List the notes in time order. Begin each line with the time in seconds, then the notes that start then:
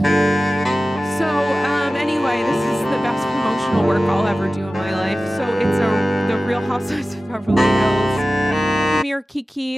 Already playing: G2
0.00 D3 G3 A#3 D4 F4 A5
0.04 D3 F4
0.08 A4
0.65 C3
0.97 D3
1.91 A#2
2.50 D3 A3 D4 G4
2.84 C3
3.71 G2 D3
3.77 F4 A#4
3.81 A#2 A4
4.74 A2
5.39 G2
5.63 G2 D3 G3 B3 F4 G#4
7.48 C2 G2 C3 F3 A#3 C4 D4 F4
7.52 F4
7.57 C3
8.17 D3
8.52 D#3